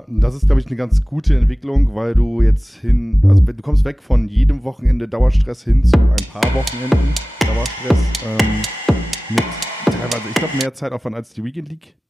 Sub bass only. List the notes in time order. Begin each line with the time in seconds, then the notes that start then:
0.18 G1
0.42 G1
0.92 G1
1.26 G1
1.41 G1
1.76 G1
2.15 G1
2.39 G1
2.88 G1
3.13 G1
3.23 G2
3.38 G1
3.72 G1
4.11 G1
4.36 G1
4.85 G1
5.20 G1
5.34 G1
5.69 G1
5.83 A#1